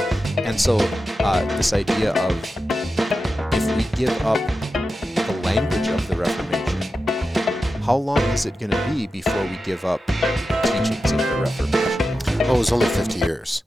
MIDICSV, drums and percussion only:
0, 0, Header, 1, 2, 480
1, 0, Start_track
1, 0, Tempo, 546946
1, 1173, Time_signature, 4, 2, 24, 8
1, 11645, End_track
2, 0, Start_track
2, 0, Title_t, "Drums"
2, 97, Note_on_c, 9, 38, 37
2, 101, Note_on_c, 9, 36, 99
2, 185, Note_off_c, 9, 38, 0
2, 189, Note_off_c, 9, 36, 0
2, 217, Note_on_c, 9, 62, 35
2, 217, Note_on_c, 9, 64, 79
2, 220, Note_on_c, 9, 42, 78
2, 304, Note_off_c, 9, 62, 0
2, 304, Note_off_c, 9, 64, 0
2, 308, Note_off_c, 9, 42, 0
2, 455, Note_on_c, 9, 46, 64
2, 462, Note_on_c, 9, 62, 54
2, 543, Note_off_c, 9, 46, 0
2, 549, Note_off_c, 9, 62, 0
2, 691, Note_on_c, 9, 42, 100
2, 693, Note_on_c, 9, 63, 69
2, 703, Note_on_c, 9, 38, 111
2, 779, Note_off_c, 9, 42, 0
2, 781, Note_off_c, 9, 63, 0
2, 790, Note_off_c, 9, 38, 0
2, 808, Note_on_c, 9, 63, 81
2, 819, Note_on_c, 9, 38, 36
2, 896, Note_off_c, 9, 63, 0
2, 907, Note_off_c, 9, 38, 0
2, 931, Note_on_c, 9, 42, 75
2, 942, Note_on_c, 9, 38, 39
2, 1018, Note_off_c, 9, 42, 0
2, 1029, Note_off_c, 9, 38, 0
2, 1054, Note_on_c, 9, 36, 101
2, 1142, Note_off_c, 9, 36, 0
2, 1170, Note_on_c, 9, 42, 81
2, 1171, Note_on_c, 9, 62, 52
2, 1174, Note_on_c, 9, 36, 74
2, 1258, Note_off_c, 9, 42, 0
2, 1258, Note_off_c, 9, 62, 0
2, 1262, Note_off_c, 9, 36, 0
2, 1301, Note_on_c, 9, 38, 38
2, 1389, Note_off_c, 9, 38, 0
2, 1413, Note_on_c, 9, 36, 73
2, 1414, Note_on_c, 9, 42, 70
2, 1501, Note_off_c, 9, 36, 0
2, 1501, Note_off_c, 9, 42, 0
2, 1536, Note_on_c, 9, 36, 90
2, 1624, Note_off_c, 9, 36, 0
2, 1646, Note_on_c, 9, 42, 78
2, 1648, Note_on_c, 9, 63, 76
2, 1663, Note_on_c, 9, 38, 97
2, 1733, Note_off_c, 9, 42, 0
2, 1736, Note_off_c, 9, 63, 0
2, 1750, Note_off_c, 9, 38, 0
2, 1894, Note_on_c, 9, 42, 62
2, 1897, Note_on_c, 9, 62, 55
2, 1982, Note_off_c, 9, 42, 0
2, 1985, Note_off_c, 9, 62, 0
2, 2013, Note_on_c, 9, 38, 35
2, 2018, Note_on_c, 9, 36, 98
2, 2100, Note_off_c, 9, 38, 0
2, 2106, Note_off_c, 9, 36, 0
2, 2138, Note_on_c, 9, 42, 76
2, 2226, Note_off_c, 9, 42, 0
2, 2373, Note_on_c, 9, 62, 59
2, 2374, Note_on_c, 9, 46, 75
2, 2461, Note_off_c, 9, 62, 0
2, 2462, Note_off_c, 9, 46, 0
2, 2604, Note_on_c, 9, 63, 66
2, 2609, Note_on_c, 9, 42, 93
2, 2621, Note_on_c, 9, 38, 118
2, 2692, Note_off_c, 9, 63, 0
2, 2697, Note_off_c, 9, 42, 0
2, 2709, Note_off_c, 9, 38, 0
2, 2725, Note_on_c, 9, 63, 97
2, 2735, Note_on_c, 9, 38, 33
2, 2812, Note_off_c, 9, 63, 0
2, 2823, Note_off_c, 9, 38, 0
2, 2845, Note_on_c, 9, 42, 76
2, 2852, Note_on_c, 9, 36, 104
2, 2856, Note_on_c, 9, 38, 36
2, 2933, Note_off_c, 9, 42, 0
2, 2940, Note_off_c, 9, 36, 0
2, 2944, Note_off_c, 9, 38, 0
2, 3086, Note_on_c, 9, 62, 56
2, 3088, Note_on_c, 9, 42, 88
2, 3091, Note_on_c, 9, 36, 95
2, 3173, Note_off_c, 9, 62, 0
2, 3176, Note_off_c, 9, 42, 0
2, 3179, Note_off_c, 9, 36, 0
2, 3221, Note_on_c, 9, 38, 35
2, 3309, Note_off_c, 9, 38, 0
2, 3330, Note_on_c, 9, 36, 80
2, 3332, Note_on_c, 9, 42, 76
2, 3418, Note_off_c, 9, 36, 0
2, 3420, Note_off_c, 9, 42, 0
2, 3453, Note_on_c, 9, 36, 84
2, 3541, Note_off_c, 9, 36, 0
2, 3566, Note_on_c, 9, 42, 71
2, 3570, Note_on_c, 9, 63, 78
2, 3583, Note_on_c, 9, 38, 112
2, 3653, Note_off_c, 9, 42, 0
2, 3658, Note_off_c, 9, 63, 0
2, 3670, Note_off_c, 9, 38, 0
2, 3815, Note_on_c, 9, 42, 70
2, 3821, Note_on_c, 9, 62, 57
2, 3903, Note_off_c, 9, 42, 0
2, 3908, Note_off_c, 9, 62, 0
2, 3935, Note_on_c, 9, 38, 36
2, 3937, Note_on_c, 9, 36, 107
2, 4023, Note_off_c, 9, 38, 0
2, 4025, Note_off_c, 9, 36, 0
2, 4053, Note_on_c, 9, 62, 37
2, 4053, Note_on_c, 9, 64, 77
2, 4060, Note_on_c, 9, 42, 75
2, 4141, Note_off_c, 9, 62, 0
2, 4141, Note_off_c, 9, 64, 0
2, 4148, Note_off_c, 9, 42, 0
2, 4295, Note_on_c, 9, 46, 73
2, 4296, Note_on_c, 9, 62, 62
2, 4383, Note_off_c, 9, 46, 0
2, 4384, Note_off_c, 9, 62, 0
2, 4531, Note_on_c, 9, 42, 94
2, 4532, Note_on_c, 9, 63, 72
2, 4542, Note_on_c, 9, 38, 114
2, 4618, Note_off_c, 9, 42, 0
2, 4620, Note_off_c, 9, 63, 0
2, 4630, Note_off_c, 9, 38, 0
2, 4652, Note_on_c, 9, 63, 90
2, 4739, Note_off_c, 9, 63, 0
2, 4770, Note_on_c, 9, 42, 72
2, 4781, Note_on_c, 9, 38, 39
2, 4858, Note_off_c, 9, 42, 0
2, 4869, Note_off_c, 9, 38, 0
2, 5003, Note_on_c, 9, 62, 47
2, 5013, Note_on_c, 9, 36, 83
2, 5013, Note_on_c, 9, 42, 86
2, 5091, Note_off_c, 9, 62, 0
2, 5100, Note_off_c, 9, 36, 0
2, 5100, Note_off_c, 9, 42, 0
2, 5142, Note_on_c, 9, 38, 34
2, 5230, Note_off_c, 9, 38, 0
2, 5251, Note_on_c, 9, 36, 82
2, 5254, Note_on_c, 9, 42, 83
2, 5339, Note_off_c, 9, 36, 0
2, 5342, Note_off_c, 9, 42, 0
2, 5374, Note_on_c, 9, 36, 81
2, 5462, Note_off_c, 9, 36, 0
2, 5484, Note_on_c, 9, 63, 78
2, 5486, Note_on_c, 9, 42, 78
2, 5503, Note_on_c, 9, 38, 107
2, 5572, Note_off_c, 9, 63, 0
2, 5574, Note_off_c, 9, 42, 0
2, 5591, Note_off_c, 9, 38, 0
2, 5732, Note_on_c, 9, 42, 71
2, 5735, Note_on_c, 9, 62, 60
2, 5820, Note_off_c, 9, 42, 0
2, 5823, Note_off_c, 9, 62, 0
2, 5851, Note_on_c, 9, 38, 35
2, 5857, Note_on_c, 9, 36, 107
2, 5938, Note_off_c, 9, 38, 0
2, 5945, Note_off_c, 9, 36, 0
2, 5979, Note_on_c, 9, 42, 76
2, 6067, Note_off_c, 9, 42, 0
2, 6212, Note_on_c, 9, 46, 71
2, 6216, Note_on_c, 9, 62, 66
2, 6300, Note_off_c, 9, 46, 0
2, 6303, Note_off_c, 9, 62, 0
2, 6449, Note_on_c, 9, 42, 104
2, 6450, Note_on_c, 9, 63, 63
2, 6460, Note_on_c, 9, 38, 112
2, 6536, Note_off_c, 9, 42, 0
2, 6538, Note_off_c, 9, 63, 0
2, 6548, Note_off_c, 9, 38, 0
2, 6569, Note_on_c, 9, 63, 85
2, 6578, Note_on_c, 9, 38, 37
2, 6657, Note_off_c, 9, 63, 0
2, 6666, Note_off_c, 9, 38, 0
2, 6687, Note_on_c, 9, 42, 75
2, 6694, Note_on_c, 9, 36, 93
2, 6699, Note_on_c, 9, 38, 38
2, 6775, Note_off_c, 9, 42, 0
2, 6782, Note_off_c, 9, 36, 0
2, 6786, Note_off_c, 9, 38, 0
2, 7172, Note_on_c, 9, 49, 77
2, 7173, Note_on_c, 9, 36, 104
2, 7180, Note_on_c, 9, 38, 97
2, 7260, Note_off_c, 9, 49, 0
2, 7261, Note_off_c, 9, 36, 0
2, 7267, Note_off_c, 9, 38, 0
2, 7653, Note_on_c, 9, 36, 113
2, 7659, Note_on_c, 9, 38, 102
2, 7741, Note_off_c, 9, 36, 0
2, 7746, Note_off_c, 9, 38, 0
2, 8131, Note_on_c, 9, 49, 78
2, 8134, Note_on_c, 9, 36, 121
2, 8139, Note_on_c, 9, 38, 114
2, 8219, Note_off_c, 9, 49, 0
2, 8222, Note_off_c, 9, 36, 0
2, 8226, Note_off_c, 9, 38, 0
2, 8847, Note_on_c, 9, 62, 60
2, 8854, Note_on_c, 9, 49, 83
2, 8855, Note_on_c, 9, 36, 94
2, 8934, Note_off_c, 9, 62, 0
2, 8942, Note_off_c, 9, 49, 0
2, 8943, Note_off_c, 9, 36, 0
2, 8984, Note_on_c, 9, 38, 40
2, 9072, Note_off_c, 9, 38, 0
2, 9094, Note_on_c, 9, 36, 74
2, 9097, Note_on_c, 9, 42, 79
2, 9182, Note_off_c, 9, 36, 0
2, 9185, Note_off_c, 9, 42, 0
2, 9217, Note_on_c, 9, 36, 99
2, 9305, Note_off_c, 9, 36, 0
2, 9331, Note_on_c, 9, 42, 79
2, 9333, Note_on_c, 9, 63, 80
2, 9348, Note_on_c, 9, 38, 127
2, 9418, Note_off_c, 9, 42, 0
2, 9420, Note_off_c, 9, 63, 0
2, 9435, Note_off_c, 9, 38, 0
2, 9578, Note_on_c, 9, 42, 73
2, 9582, Note_on_c, 9, 62, 59
2, 9665, Note_off_c, 9, 42, 0
2, 9669, Note_off_c, 9, 62, 0
2, 9687, Note_on_c, 9, 64, 75
2, 9694, Note_on_c, 9, 38, 38
2, 9699, Note_on_c, 9, 36, 107
2, 9774, Note_off_c, 9, 64, 0
2, 9782, Note_off_c, 9, 38, 0
2, 9787, Note_off_c, 9, 36, 0
2, 9813, Note_on_c, 9, 62, 43
2, 9818, Note_on_c, 9, 42, 79
2, 9900, Note_off_c, 9, 62, 0
2, 9906, Note_off_c, 9, 42, 0
2, 10053, Note_on_c, 9, 62, 67
2, 10054, Note_on_c, 9, 46, 68
2, 10141, Note_off_c, 9, 62, 0
2, 10142, Note_off_c, 9, 46, 0
2, 10287, Note_on_c, 9, 63, 71
2, 10290, Note_on_c, 9, 42, 102
2, 10302, Note_on_c, 9, 38, 118
2, 10375, Note_off_c, 9, 63, 0
2, 10378, Note_off_c, 9, 42, 0
2, 10389, Note_off_c, 9, 38, 0
2, 10406, Note_on_c, 9, 63, 91
2, 10493, Note_off_c, 9, 63, 0
2, 10528, Note_on_c, 9, 42, 79
2, 10534, Note_on_c, 9, 36, 102
2, 10540, Note_on_c, 9, 38, 39
2, 10616, Note_off_c, 9, 42, 0
2, 10621, Note_off_c, 9, 36, 0
2, 10627, Note_off_c, 9, 38, 0
2, 10764, Note_on_c, 9, 62, 53
2, 10772, Note_on_c, 9, 36, 103
2, 10772, Note_on_c, 9, 42, 91
2, 10851, Note_off_c, 9, 62, 0
2, 10859, Note_off_c, 9, 42, 0
2, 10860, Note_off_c, 9, 36, 0
2, 10904, Note_on_c, 9, 38, 35
2, 10991, Note_off_c, 9, 38, 0
2, 11010, Note_on_c, 9, 36, 82
2, 11015, Note_on_c, 9, 42, 78
2, 11098, Note_off_c, 9, 36, 0
2, 11102, Note_off_c, 9, 42, 0
2, 11132, Note_on_c, 9, 36, 106
2, 11220, Note_off_c, 9, 36, 0
2, 11243, Note_on_c, 9, 63, 84
2, 11246, Note_on_c, 9, 42, 80
2, 11263, Note_on_c, 9, 38, 123
2, 11331, Note_off_c, 9, 63, 0
2, 11334, Note_off_c, 9, 42, 0
2, 11351, Note_off_c, 9, 38, 0
2, 11491, Note_on_c, 9, 62, 60
2, 11492, Note_on_c, 9, 42, 62
2, 11579, Note_off_c, 9, 62, 0
2, 11580, Note_off_c, 9, 42, 0
2, 11610, Note_on_c, 9, 38, 39
2, 11614, Note_on_c, 9, 36, 112
2, 11645, Note_off_c, 9, 36, 0
2, 11645, Note_off_c, 9, 38, 0
2, 11645, End_track
0, 0, End_of_file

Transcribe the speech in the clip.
and so uh, this idea of if we give up the language of the Reformation, how long is it going to be before we give up the teachings of the Reformation? Oh, it was only 50 years.